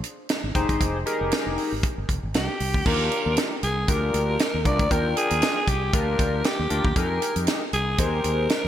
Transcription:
0.04 closed hi-hat
0.29 snare, closed hi-hat
0.44 G#1
0.55 F1 D#4 G4 G#4 C5, kick, closed hi-hat
0.69 G1, kick, closed hi-hat
0.81 F1, kick, closed hi-hat
1.06 D#4 G4 G#4 A#4, closed hi-hat
1.21 F1
1.32 snare, closed hi-hat
1.46 F1
1.58 open hi-hat
1.72 G#1
1.83 kick, closed hi-hat
1.98 G1
2.09 F1, kick, closed hi-hat
2.23 G#1
2.34 C2 G4, snare, closed hi-hat
2.60 C2, open hi-hat
2.74 D2, kick
2.86 D#2 D4 F4 G4 A#4, kick, crash
3.12 closed hi-hat
3.26 D#2
3.37 snare, closed hi-hat
3.63 C2 G#4, closed hi-hat
3.88 D2 D4 F4 G4 A#4, kick, closed hi-hat
4.14 D2, closed hi-hat
4.39 snare, closed hi-hat
4.54 D#2
4.65 C2 D4 F4 G4 A#4 D5, kick, closed hi-hat
4.79 D2, kick, closed hi-hat
4.91 D#2 D4 F4 A#4 G5, kick, closed hi-hat
5.17 G#4, closed hi-hat
5.30 D#2, closed hi-hat
5.42 snare, closed hi-hat
5.68 C2 G4, kick, closed hi-hat
5.93 D2 D4 F4 G4 A#4, kick, closed hi-hat
6.19 D2, kick, closed hi-hat
6.44 G4, snare, closed hi-hat
6.59 D#2
6.70 D2 D4 F4 G4 A#4, closed hi-hat
6.85 D#2, kick
6.96 F2 D#4 G4 G#4 A#4, kick, closed hi-hat
7.22 closed hi-hat
7.36 F2, closed hi-hat
7.47 snare, closed hi-hat
7.73 C2 G#4, closed hi-hat
7.98 D#2 D#4 G4 G#4 A#4 C5, kick, closed hi-hat
8.24 D#2, closed hi-hat
8.49 snare, closed hi-hat

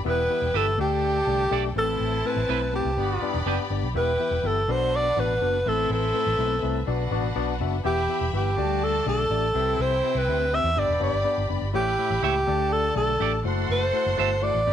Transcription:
0.05 E1 E3 G3 B3 E4 G4 B4 E5 G5
0.30 B3 E4 G4 E5
0.41 E1
0.54 G1 B3 E4 G4 A4 B4 E5
0.78 D2 D3 A3 D4 G4 A4 D5 G5
1.27 C2 A3 D4 G4 D5
1.51 B1 A3 D4 G4 A4 D5
1.76 A1 A2 E3 A3 C4 E4 A4 B4 A5
2.00 A1
2.25 A3 C4 E4 B4
2.36 A1
2.48 B1 A3 C4 E4 B4
2.73 A3 C4 E4 G4 B4
2.85 C2
2.97 G1 G2 G3 B3 D4 G4 D5 B5
3.22 B3 D4 G4 D5, muted fingered electric bass stroke
3.34 E1
3.46 F#1 B3 D4 G4 B4 D5
3.70 G1 B3 D4 G4 D5
3.82 B1
3.94 E1 E3 B3 E4 G4 B4 E5 G5
4.20 B3 E4 G4 E5
4.31 E1
4.43 G1 B3 E4 G4 A4 E5
4.68 B1 B2 B3 D4 F#4 B4 C5 D5 F#5
4.96 D5
5.17 A1 B3 D4 F#4 B4 D5
5.41 F#1 B3 D4 F#4 B4
5.65 A1 A2 E3 A3 C4 E4 A4 B4 E5
5.90 A1 A4
6.14 A3 C4 E4 B4
6.26 A1
6.38 B1 A3 C4 E4 B4
6.62 C2 A3 C4 E4 B4
6.86 B1 B2 B3 D4 F#4 B4 D5 F#5
7.11 A1 B3 D4 F#4 D5
7.36 B1 B3 D4 F#4 D5
7.60 F#1 B3 D4 F#4 E5
7.84 E1 E3 B3 E4 G4 E5 B5
8.09 B3 E4 G4 E5
8.21 E1
8.33 G1 B3 E4 G4 B4
8.56 D2 D3 A3 D4 F#4 D5 A5
8.64 G3
8.84 A4
9.06 B1 A3 D4 G4 A4 D5
9.30 A1 A3 D4 G4 D5
9.54 C2 C3 E3 C4 E4 G4 B4 E5 G5
9.79 C2 C5
10.03 C4 G4 B4 E5
10.15 C2 B4
10.27 D2 C4 G4 B4 E5
10.53 C4 G4 B4 E5
10.64 E2
10.76 G1 G2 B3 D4 G4 D5 B5
10.88 E1
11.00 F#1 B3 D4 G4 D5
11.13 G1
11.25 B3 D4 G4 D5
11.38 G1
11.49 F#1 B3 D4 G4 D5
11.62 G1
11.73 A1 A2 A3 E4 G4 B4 C#5 E5 B5
11.98 A3 E4 G4 C#5
12.10 A1
12.22 C#2 A3 E4 G4 C#5 E5
12.47 D2 D3 A3 D4 G4 A4 D5 A5
12.72 A4
12.96 B1 A3 D4 G4 A4
13.19 A1 A3 D4 G4 A4 D5
13.44 F#1 A3 E4 F#4 A4 C5 F#5 C6
13.69 F#1 C5
13.93 A3 E4 F#4 C5
14.06 F#1
14.17 G1 A3 E4 F#4 A4 C5 E5
14.42 A3 E4 F#4 C5 D5
14.55 A1
14.66 G1 G2 B3 D4 G4 B4 D5 B5

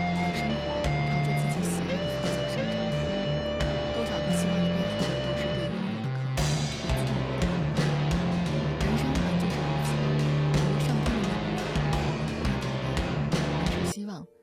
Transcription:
Already playing: F1 F2 F5
0.15 crash
0.33 D1 D2
0.50 D5
0.84 D1 D2 F5, kick, crash
1.53 F1 F2, crash
1.89 D5
2.05 C2 C3, snare
2.23 snare, crash
2.56 A1 A2 D5
2.91 D1 D2, crash
3.09 G1 G2
3.26 D1 D2
3.60 D1 D2 D5, kick, crash
4.30 F1 F2, crash
4.82 G#1 G#2
4.99 C2 C3, snare, crash
5.34 D1 D2
5.52 C2 C3
5.70 D2
5.88 A2
6.04 C3
6.37 D1 D2, kick, crash
6.55 D1 D2
6.72 ride
6.89 C2 C3, kick
7.07 ride
7.41 F1 F2, kick, ride
7.58 D1 D2
7.76 D1 D2, snare, ride
8.11 F1 F2, kick, ride
8.30 snare
8.45 D1 D2, ride
8.62 D1 D2
8.81 D1 D2, kick, ride
9.15 F1 F2, kick, ride
9.49 D1 D2, ride
9.85 ride
10.19 ride
10.54 kick, snare, ride
10.89 ride
11.06 G#1 G#2, kick, snare
11.24 ride
11.58 ride
11.76 D1 D2, kick
11.93 D1 D2, kick, crash
12.10 D1 D2
12.28 ride
12.45 C2 C3, kick
12.62 ride
12.97 F1 F2, kick, ride
13.14 D1 D2
13.32 D1 D2, snare, ride
13.66 F1 F2, kick, ride
13.85 snare

